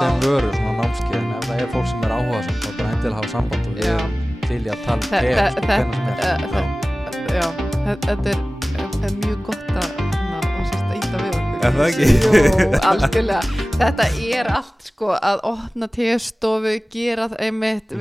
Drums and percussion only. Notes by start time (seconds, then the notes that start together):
0.09 kick
0.23 snare, clap
0.53 kick
0.83 kick
1.43 snare, clap
2.03 kick
2.49 kick
2.63 snare, clap
2.93 kick
3.53 kick
3.83 snare, clap
4.43 kick
4.89 kick
5.03 snare, clap
5.33 kick
5.63 kick
6.23 snare, clap
6.83 kick, closed hi-hat
7.13 closed hi-hat
7.29 kick, closed hi-hat
7.43 snare, clap, closed hi-hat
7.73 kick, closed hi-hat
8.02 kick, closed hi-hat
8.33 kick, closed hi-hat
8.63 snare, clap, closed hi-hat
8.93 closed hi-hat
9.08 closed hi-hat
9.23 kick, closed hi-hat
9.53 closed hi-hat
9.69 kick
9.83 snare, clap, closed hi-hat
10.13 kick, closed hi-hat
10.43 kick, closed hi-hat
10.73 closed hi-hat
11.03 snare, clap, closed hi-hat
11.33 closed hi-hat
11.63 kick, closed hi-hat
11.92 closed hi-hat
12.08 kick
12.22 snare, clap, closed hi-hat
12.52 kick, closed hi-hat
12.82 closed hi-hat
13.13 kick, closed hi-hat
13.43 snare, clap, closed hi-hat
13.73 closed hi-hat
14.03 kick, closed hi-hat
14.33 closed hi-hat
14.49 kick